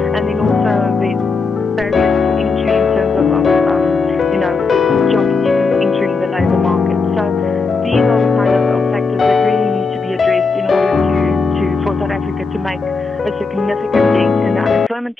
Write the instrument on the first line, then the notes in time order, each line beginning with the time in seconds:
grand piano
Already playing: E2 D3 G3 D4 G4 B4 C#5 F#5
0.40 A2 E3 G3
0.46 B3 C#4 F#5
1.20 G4
1.56 A4
1.93 D2 A3 C#4 E4 F#4 C#5
2.68 A4 C#5 E5
3.17 D3 E3 D4
3.45 E4 F#4 C#5
4.19 B4
4.59 A4
4.70 E4 G4 B4
4.89 C#3
4.93 G3 B3
5.00 E4
5.46 C#5
5.71 E4 G4 B4
6.38 F#2 E3
6.46 A#3 G4
7.18 A#4
7.43 C#5
7.68 E5
7.92 B2 A3 B3 D4 A4 C#5
7.96 F#4
8.46 F#4 A4 D5
9.19 A4 D5 F#5
10.19 E5
10.69 F#4 G#4 D5
10.91 E2 D3 G#3
10.96 F#4
12.82 C#5
13.19 B4
13.57 G#4
13.93 A2 G#3 B3 C#4 E4 G#4 C#5
14.66 G#4 C#5 E5